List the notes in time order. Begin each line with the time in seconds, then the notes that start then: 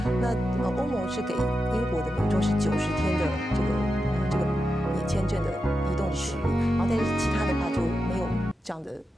Already playing: F#5
0.05 B1 B2 F#3 B3 D#4 F#4 B4 D#5 D#6
0.33 F#3
0.58 B3 D#4 F#4 B4
0.86 F#1
1.38 B1 B3 D#4 F#4 B4
2.18 G#1 G#2 D#3 G#3 C4 D#4 F#4 G#4 D#5 C6
2.71 C4 D#4 F#4 A#4
2.98 D#2
3.25 C4
3.50 C2 G#3 C4 D#4 F#4 G#4
4.05 C2 F#3
4.30 C#2 G#2 F3 C#4 D#4 F4 G#4 F5 C#6
4.58 F3
4.84 C#4 D#4 F4 B4
5.11 G#1
5.63 C#2 C#4 D#4 F4 B4
6.43 F#1 C#3 A#3 C#4 F#4 A#4 C#5 F#5
6.97 A#3 C#4 D#4 F#4 G#4
7.24 C#2
7.51 C#4
7.76 A#1 A#3 C#4 F#4 A#4
8.30 A#1 G#3